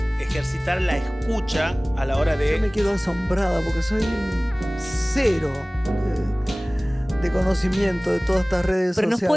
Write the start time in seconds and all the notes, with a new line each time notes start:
Already playing: A1 A3 C4 D#4 G4 A4
0.29 C2, snare, closed hi-hat
0.60 open hi-hat
0.79 kick
0.89 D2 A#3 C4 D4 F#4 A4, closed hi-hat
1.21 kick, closed hi-hat
1.51 F#1 A#3 C4 D4 F#4 A4, snare, closed hi-hat
1.73 kick
1.84 kick, closed hi-hat
2.13 G1 G3 A#3 D4 F4 G4, kick, closed hi-hat
2.46 kick, closed hi-hat
2.76 A#1 A#4, snare, closed hi-hat
3.07 open hi-hat
3.27 muted upright bass stroke, kick
3.38 D2 C5, closed hi-hat
3.69 kick, closed hi-hat
3.99 D2 G3 A#3 D4 F4 A#4, snare, closed hi-hat
4.32 kick, closed hi-hat
4.52 F#4
4.60 D#2 F#3 A#3 C#4 D#4 F5, closed hi-hat
4.84 snare
4.93 kick, closed hi-hat
5.24 F#2, snare, closed hi-hat
5.55 closed hi-hat
5.74 muted upright bass stroke, kick
5.85 G#1 G#3 A#3 B3 D#4 F#4, closed hi-hat
5.93 C4
6.16 kick, closed hi-hat
6.46 A#1 G#3 A#3 C4 D#4 F5, snare, closed hi-hat
6.68 kick
6.79 C2, kick, closed hi-hat
7.08 C#2 G#3 A#3 C#4 D#4 F4 G4, kick, closed hi-hat
7.41 kick, closed hi-hat
7.72 A#1 A#4, snare, closed hi-hat
8.02 open hi-hat
8.22 muted upright bass stroke, kick
8.33 C#2, closed hi-hat
8.37 C5
8.63 kick, closed hi-hat